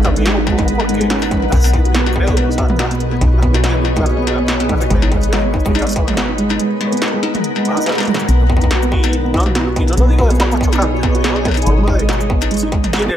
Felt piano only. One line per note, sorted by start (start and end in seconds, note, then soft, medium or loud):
0.16 0.24 G#3 medium
0.26 0.35 G#3 medium
0.38 0.45 D#4 medium
0.47 0.56 G#3 loud
0.58 0.63 D#4 loud
0.68 0.77 G#3 medium
0.89 0.99 G#2 medium
1.01 1.10 G#3 loud
1.10 1.20 C#4 loud
1.22 1.31 D#4 medium
1.31 1.37 C#4 medium
1.43 1.51 D#4 medium
1.64 1.72 B3 medium
1.74 1.83 D#4 medium
1.85 1.93 F#4 medium
1.95 2.04 B3 loud
2.06 2.11 F#4 loud
2.16 2.25 B3 medium
2.37 2.46 B3 medium
2.49 2.56 D#4 medium
2.58 2.68 F#4 medium
2.70 2.77 B3 loud
2.79 2.85 F#4 loud
2.91 2.98 B3 medium
3.12 3.19 B3 medium
3.21 3.31 D#4 medium
3.33 3.41 F#4 medium
3.42 3.52 B3 loud
3.54 3.59 F#4 loud
3.64 3.73 B3 medium
3.85 3.94 B3 medium
3.96 4.04 D#4 medium
4.06 4.15 F#4 medium
4.18 4.25 B3 loud
4.27 4.33 F#4 loud
4.39 4.46 B3 medium
4.60 4.67 B3 medium
4.69 4.79 D#4 medium
4.81 4.89 F#4 medium
4.90 5.00 G#3 loud
5.02 5.07 D#4 loud
5.12 5.21 G#3 medium
5.33 5.42 G#3 medium
5.45 5.52 B3 medium
5.54 5.63 D#4 medium
5.66 5.73 G#3 loud
5.75 5.81 D#4 loud
5.87 5.94 G#3 medium
6.08 6.15 G#3 medium
6.17 6.27 B3 medium
6.29 6.36 D#4 medium
6.38 6.48 G#3 loud
6.50 6.55 D#4 loud
6.59 6.69 G#3 medium
6.80 6.90 G#3 medium
6.92 7.00 B3 medium
7.02 7.11 D#4 medium
7.13 7.21 G#3 loud
7.23 7.28 D#4 loud
7.35 7.42 G#3 medium
7.56 7.63 G#3 medium
7.65 7.71 G#3 medium
7.77 7.81 D#4 loud
7.86 7.96 G#4 medium
7.98 8.05 G#3 medium
8.07 8.17 G#3 loud
8.19 8.26 G#3 medium
8.28 8.38 B3 medium
8.49 8.59 B3 medium
8.61 8.69 D#4 medium
8.71 8.80 F#4 medium
8.82 8.90 B3 loud
8.92 8.98 F#4 loud
9.04 9.11 B3 medium
9.25 9.32 B3 medium
9.34 9.44 D#4 medium
9.46 9.53 F#4 medium
9.55 9.65 B3 loud
9.67 9.71 F#4 loud
9.76 9.86 B3 medium
9.97 10.07 B3 medium
10.09 10.17 D#4 medium
10.19 10.28 F#4 medium
10.30 10.38 B3 loud
10.40 10.45 F#4 loud
10.51 10.59 B3 medium
10.73 10.80 B3 medium
10.82 10.91 D#4 medium
10.94 11.01 F#4 medium
11.03 11.13 B3 loud
11.15 11.19 F#4 loud
11.24 11.34 B3 medium
11.45 11.55 B3 medium
11.57 11.65 D#4 medium
11.66 11.76 D#4 medium
11.78 11.86 G#3 loud
11.87 11.93 D#4 loud
11.99 12.07 G#3 medium
12.20 12.28 G#3 medium
12.30 12.39 B3 medium
12.42 12.49 D#4 medium
12.51 12.60 G#3 loud
12.63 12.67 D#4 loud
12.72 12.82 G#3 medium
12.93 13.03 G#3 medium
13.05 13.11 B3 medium